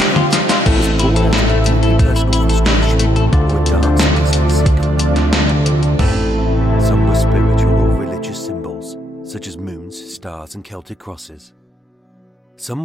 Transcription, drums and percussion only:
0.16 closed hi-hat, high tom
0.33 snare, closed hi-hat, cabasa
0.49 snare, closed hi-hat, cabasa
0.66 kick, closed hi-hat, crash
0.83 closed hi-hat
0.99 closed hi-hat
1.16 closed hi-hat
1.33 snare, closed hi-hat
1.49 closed hi-hat
1.66 closed hi-hat
1.83 closed hi-hat
1.99 kick, closed hi-hat
2.16 closed hi-hat
2.33 closed hi-hat
2.49 closed hi-hat
2.66 snare, closed hi-hat
2.83 closed hi-hat
2.99 closed hi-hat
3.16 closed hi-hat
3.33 kick, closed hi-hat
3.49 closed hi-hat
3.66 closed hi-hat
3.83 closed hi-hat
3.99 snare, closed hi-hat
4.16 closed hi-hat
4.33 closed hi-hat
4.49 closed hi-hat
4.66 kick, closed hi-hat
4.83 closed hi-hat
4.99 closed hi-hat
5.16 snare, closed hi-hat
5.33 snare, closed hi-hat
5.49 closed hi-hat
5.66 closed hi-hat
5.83 closed hi-hat
5.99 kick, floor tom, crash

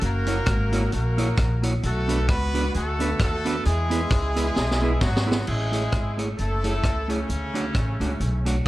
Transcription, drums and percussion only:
0.01 closed hi-hat
0.26 closed hi-hat
0.46 kick, cross-stick, closed hi-hat
0.72 closed hi-hat
0.92 closed hi-hat
1.18 closed hi-hat
1.38 kick, cross-stick, closed hi-hat
1.63 closed hi-hat
1.83 closed hi-hat
2.09 closed hi-hat
2.29 kick, cross-stick, closed hi-hat
2.55 closed hi-hat
2.74 closed hi-hat
3.00 closed hi-hat
3.20 kick, cross-stick, closed hi-hat
3.45 closed hi-hat
3.65 closed hi-hat
3.91 closed hi-hat
4.11 kick, cross-stick, closed hi-hat
4.36 closed hi-hat
4.56 snare
4.71 snare
5.01 kick, snare
5.17 snare
5.32 snare
5.47 crash
5.73 closed hi-hat
5.92 kick, cross-stick, closed hi-hat
6.19 closed hi-hat
6.38 closed hi-hat
6.64 closed hi-hat
6.84 kick, cross-stick, closed hi-hat
7.10 closed hi-hat
7.30 closed hi-hat
7.55 closed hi-hat
7.75 kick, cross-stick, closed hi-hat
8.01 closed hi-hat
8.20 closed hi-hat
8.46 closed hi-hat

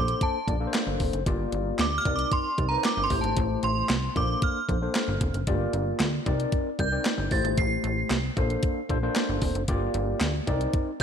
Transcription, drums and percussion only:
0.08 closed hi-hat
0.21 kick, closed hi-hat
0.48 kick, closed hi-hat
0.74 snare, clap, closed hi-hat
1.00 kick, open hi-hat
1.13 closed hi-hat
1.26 kick, closed hi-hat
1.52 closed hi-hat
1.79 snare, clap, closed hi-hat
2.05 kick, closed hi-hat
2.19 closed hi-hat
2.32 kick, closed hi-hat
2.58 kick, closed hi-hat
2.84 snare, clap, closed hi-hat
3.10 kick, open hi-hat
3.24 closed hi-hat
3.37 kick, closed hi-hat
3.63 closed hi-hat
3.89 snare, clap, closed hi-hat
4.16 kick, closed hi-hat
4.42 kick, closed hi-hat
4.69 kick, closed hi-hat
4.95 snare, clap, closed hi-hat
5.21 kick, closed hi-hat
5.34 closed hi-hat
5.47 kick, closed hi-hat
5.73 closed hi-hat
5.99 snare, clap, closed hi-hat
6.26 kick, closed hi-hat
6.40 closed hi-hat
6.52 kick, closed hi-hat
6.79 kick, closed hi-hat
7.05 snare, clap, closed hi-hat
7.31 kick, open hi-hat
7.45 closed hi-hat
7.58 kick, closed hi-hat
7.84 closed hi-hat
8.10 snare, clap, closed hi-hat
8.37 kick, closed hi-hat
8.50 closed hi-hat
8.63 kick, closed hi-hat
8.89 kick, closed hi-hat
9.15 snare, clap, closed hi-hat
9.42 kick, open hi-hat
9.55 closed hi-hat
9.68 kick, closed hi-hat
9.94 closed hi-hat
10.20 snare, clap, closed hi-hat
10.47 kick, closed hi-hat
10.61 closed hi-hat
10.73 kick, closed hi-hat

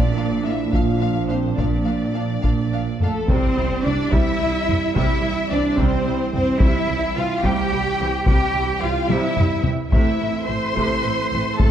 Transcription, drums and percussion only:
0.73 taiko
1.58 taiko
2.44 taiko
3.01 taiko low-mid
3.30 taiko
4.13 taiko
4.69 taiko low-mid
4.96 taiko
5.79 taiko
6.34 taiko low-mid
6.60 taiko
7.43 taiko
8.26 taiko
9.10 taiko high
9.37 taiko low-mid
9.64 taiko low
9.92 taiko
10.77 taiko
11.60 taiko

